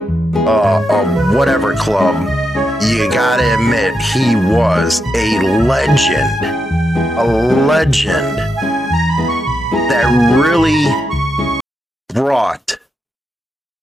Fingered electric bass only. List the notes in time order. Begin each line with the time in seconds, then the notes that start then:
0.08 E2
0.64 G#2
1.17 C#2
1.74 G#1
2.28 C#2
2.84 G#1
3.40 C#2
3.95 G#1
4.51 E2
5.06 B1
5.60 C#2
6.16 G#1
6.71 E2
7.26 B1
7.82 C#2
8.37 G#1
8.90 E2
9.47 B1
10.02 C#2
10.57 G#1
11.13 C#2